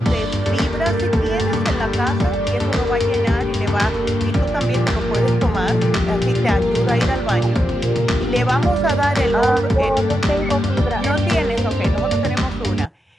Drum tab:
CC |x---------------|----------------|----------------|----------------|
HH |xxxxxxxxxxxxxxxx|xxxxxxxxxxxxxxxx|xxxxxxxxxxxxxxxx|xxxxxxxxxxxxxxxx|
CP |----x-------x---|----x-------x---|----x-------x---|----x-------x---|
T1 |-----------o----|---------o-o----|-----------o----|---------o-o----|
BD |o---o---o---o---|o---o---o---o---|o---o---o---o---|o---o---o---o---|

CC |----------------|----------------|
HH |xxxxxxxxxxxxxxxx|xxxxxxxxxxxxxxxx|
CP |----x-------x---|----x-------x---|
T1 |-----------o----|---------o-o----|
BD |o---o---o---o---|o---o---o---o---|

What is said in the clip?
de fibra si tienes en la casa y eso lo va a llenar y le va, y tú también te lo puedes tomar, así te ayuda a ir al baño. Y le vamos a dar el ah, hombre. no, no tengo fibra. No tienes, ok, nosotros tenemos una.